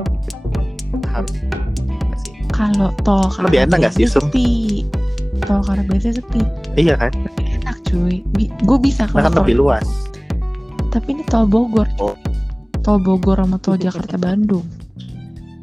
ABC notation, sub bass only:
X:1
M:4/4
L:1/16
Q:"Swing 16ths" 1/4=123
K:Cm
V:1 name="Sub bass" clef=bass
C,, z2 G,,,4 z3 G,,, C,,4 z | C,, z2 G,,,4 z3 C,, z2 E,, G,,, z | C,, z2 G,,,4 z3 G,,, C,,4 z | C,, z2 G,,,4 z3 C,, z2 E,, G,,, z |
C,, z2 G,,,4 z3 G,,, C,,4 z | z16 | z16 |]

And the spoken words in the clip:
harus sih? Kalau tol Lebih enak nggak sih, sepi. Tol Karabese sepi. Iya kan? Enak cuy. Gue bisa karena kan kalau lebih luas. Tapi ini tol Bogor. Oh. tol Bogor sama tol Jakarta Bandung.